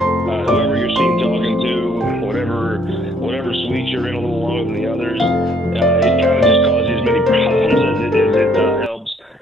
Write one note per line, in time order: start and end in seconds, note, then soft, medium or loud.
0.00 0.46 F1 medium
0.00 0.47 F2 medium
0.00 0.53 C3 medium
0.00 0.53 F3 medium
0.00 0.16 A3 medium
0.00 0.40 C4 medium
0.00 0.53 A4 medium
0.00 0.53 A#4 medium
0.00 0.46 C5 medium
0.00 0.53 A5 loud
0.00 0.53 A#5 medium
0.00 0.49 C6 medium
0.26 0.50 F4 medium
0.48 1.99 A1 medium
0.48 0.95 D5 medium
0.48 0.98 D6 loud
0.73 1.13 A2 medium
0.96 1.39 F3 medium
0.96 1.99 C5 medium
0.96 2.02 C6 loud
1.24 1.65 A3 medium
1.50 1.92 C4 medium
1.77 2.04 F4 medium
2.01 3.67 C2 medium
2.01 4.70 G4 medium
2.01 4.73 G5 medium
2.33 2.78 G2 medium
2.61 3.06 F3 soft
2.89 3.33 G3 soft
3.17 3.60 C4 medium
3.44 3.70 F4 medium
3.70 5.18 C2 medium
3.97 4.38 G2 soft
4.23 4.64 E3 medium
4.48 4.90 G3 soft
4.75 5.14 C4 medium
5.01 5.23 E4 medium
5.20 7.67 F1 medium
5.20 7.67 F2 medium
5.20 5.83 F5 loud
5.64 6.28 F3 medium
5.82 6.03 D5 loud
6.02 6.40 A3 medium
6.02 6.41 C4 medium
6.02 6.23 E5 loud
6.22 6.43 C5 loud
6.42 6.82 A3 medium
6.42 6.82 C4 medium
6.42 7.06 D5 loud
6.87 7.55 C3 medium
7.06 7.28 A#4 loud
7.26 7.67 A3 medium
7.26 7.68 C4 medium
7.26 7.49 C5 loud
7.50 7.71 A4 medium
7.70 8.86 G1 medium
7.70 8.86 G2 medium
7.70 8.13 A#4 loud
8.12 8.55 G3 medium
8.12 8.34 A4 loud
8.33 8.54 C5 loud
8.54 8.86 G3 medium
8.54 8.86 C4 medium
8.54 8.86 A#4 loud